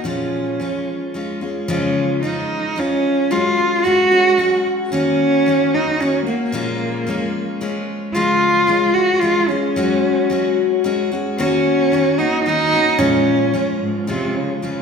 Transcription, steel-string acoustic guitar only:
0.04 0.59 A#2 medium
0.04 0.58 F3 medium
0.04 0.60 G#3 medium
0.04 0.60 C#4 medium
0.04 0.61 F4 medium
0.60 1.13 F3 soft
0.60 1.14 G#3 soft
0.60 1.15 C#4 soft
0.60 1.15 F4 medium
1.14 1.42 F3 soft
1.14 1.42 G#3 soft
1.14 1.41 C#4 medium
1.14 1.40 F4 medium
1.41 1.68 G#3 soft
1.41 1.69 C#4 soft
1.41 1.69 F4 soft
1.68 2.23 C#3 medium
1.68 2.21 F3 medium
1.68 2.23 G#3 medium
1.68 2.24 C#4 medium
1.68 2.24 F4 medium
2.23 2.75 F3 medium
2.23 2.76 G#3 medium
2.23 2.77 C#4 medium
2.23 2.77 F4 medium
2.76 3.30 F3 medium
2.76 3.30 G#3 medium
2.76 3.32 C#4 medium
2.76 3.31 F4 medium
3.31 3.84 F#3 medium
3.31 3.84 G#3 medium
3.31 3.85 C#4 medium
3.84 4.11 F#3 medium
3.84 4.12 G#3 medium
3.84 4.12 C#4 medium
3.84 4.10 F#4 medium
4.11 4.38 G#3 soft
4.11 4.38 C#4 soft
4.11 4.38 F#4 medium
4.38 4.91 F#3 medium
4.38 4.92 G#3 medium
4.38 4.93 C#4 medium
4.38 4.93 F#4 medium
4.92 5.45 D#3 medium
4.92 5.47 A#3 medium
4.92 5.48 C#4 medium
4.92 5.47 F#4 medium
5.46 5.99 D#3 medium
5.46 6.00 A#3 medium
5.46 6.02 C#4 medium
5.46 6.01 F#4 medium
6.00 6.27 D#3 medium
6.00 6.27 A#3 medium
6.00 6.27 C#4 medium
6.00 6.25 F#4 medium
6.27 6.53 A#3 soft
6.27 6.53 C#4 soft
6.27 6.53 F#4 medium
6.52 7.07 A#2 medium
6.52 7.06 F3 medium
6.52 7.07 G#3 medium
6.52 7.08 C#4 medium
6.52 7.10 F4 medium
7.07 7.60 F3 medium
7.07 7.61 G#3 medium
7.07 7.62 C#4 medium
7.07 7.62 F4 medium
7.61 8.14 F3 medium
7.61 8.15 G#3 medium
7.61 8.16 C#4 medium
7.61 8.15 F4 medium
8.14 8.68 C#3 medium
8.14 8.66 F3 medium
8.14 8.68 G#3 medium
8.14 8.69 C#4 medium
8.14 8.69 F4 medium
8.67 9.20 F3 soft
8.67 9.21 G#3 medium
8.67 9.23 C#4 medium
8.67 9.23 F4 medium
9.21 9.49 F3 medium
9.21 9.49 G#3 medium
9.21 9.49 C#4 medium
9.21 9.47 F4 medium
9.49 9.76 G#3 soft
9.49 9.76 C#4 soft
9.49 9.76 F4 medium
9.76 10.29 F#3 medium
9.76 10.30 G#3 medium
9.76 10.31 C#4 medium
9.76 10.32 F#4 loud
10.30 10.83 F#3 medium
10.30 10.83 G#3 medium
10.30 10.85 C#4 medium
10.30 10.85 F#4 medium
10.84 11.11 F#3 medium
10.84 11.11 G#3 medium
10.84 11.12 C#4 medium
10.84 11.10 F#4 medium
11.12 11.39 G#3 soft
11.12 11.38 C#4 soft
11.12 11.38 F#4 medium
11.38 11.91 D#3 medium
11.38 11.93 A#3 medium
11.38 11.93 C#4 medium
11.38 11.93 F#4 loud
11.92 12.19 D#3 medium
11.92 12.20 A#3 medium
11.92 12.19 C#4 medium
11.92 12.18 F#4 medium
12.19 12.46 A#3 soft
12.19 12.47 C#4 medium
12.19 12.46 F#4 soft
12.46 12.73 D#3 medium
12.46 12.74 A#3 medium
12.46 12.74 C#4 medium
12.46 12.72 F#4 medium
12.73 12.99 A#3 soft
12.73 12.98 C#4 soft
12.73 13.00 F#4 soft
12.99 13.54 A#2 medium
12.99 13.52 F3 medium
12.99 13.53 G#3 medium
12.99 13.54 C#4 medium
12.99 13.55 F4 medium
13.54 14.06 F3 medium
13.54 14.07 G#3 medium
13.54 14.08 C#4 medium
13.54 14.09 F4 medium
14.07 14.62 F3 medium
14.07 14.62 G#3 medium
14.07 14.63 C#4 medium
14.07 14.63 F4 medium
14.62 14.81 C#3 soft
14.62 14.81 F3 soft
14.62 14.81 G#3 medium
14.62 14.81 C#4 medium
14.62 14.81 F4 medium

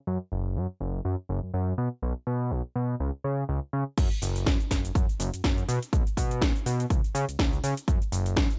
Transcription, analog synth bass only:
0.07 0.18 F#2 loud
0.32 0.58 F#1 loud
0.56 0.67 F#2 loud
0.80 1.00 F#1 medium
1.05 1.16 F#2 medium
1.29 1.40 F#1 loud
1.43 1.52 F#2 soft
1.54 1.73 F#2 loud
1.78 1.89 B2 loud
2.02 2.13 B1 loud
2.27 2.52 B2 medium
2.51 2.62 B1 loud
2.76 2.95 B2 medium
3.00 3.11 C#2 medium
3.24 3.44 C#3 medium
3.49 3.60 C#2 medium
3.73 3.84 C#3 medium
3.98 4.08 F#2 loud
4.22 4.48 F#1 medium
4.46 4.57 F#2 loud
4.71 4.90 F#1 medium
4.95 5.06 F#2 medium
5.20 5.30 F#1 loud
5.44 5.64 F#2 loud
5.68 5.79 B2 loud
5.93 6.03 B1 loud
6.17 6.43 B2 loud
6.42 6.52 B1 loud
6.66 6.86 B2 medium
6.90 7.01 C#2 medium
7.15 7.25 C#3 loud
7.29 7.37 C#2 soft
7.39 7.59 C#2 loud
7.64 7.74 C#3 loud
7.88 7.99 F#2 loud
8.12 8.38 F#1 loud
8.37 8.47 F#2 loud

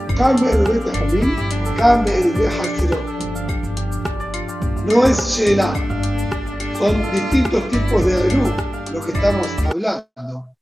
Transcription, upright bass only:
0.09 0.19 G1 loud
0.52 0.61 D2 loud
0.94 1.29 G1 medium
1.37 1.72 G1 loud
1.79 2.14 G1 medium
2.36 2.46 G1 loud
2.79 2.88 D2 loud
3.20 3.55 G1 medium
3.63 3.98 G1 loud
4.05 4.40 G1 medium
4.62 4.72 G1 loud
5.05 5.14 D2 loud
5.47 5.82 G1 medium
5.90 6.24 G1 loud
6.32 6.67 G1 medium
6.88 6.98 G1 medium
7.31 7.40 D2 loud
7.73 8.08 G1 loud
8.17 8.51 G1 loud
8.58 8.93 G1 medium
9.15 9.25 G1 loud
9.58 9.67 D2 loud

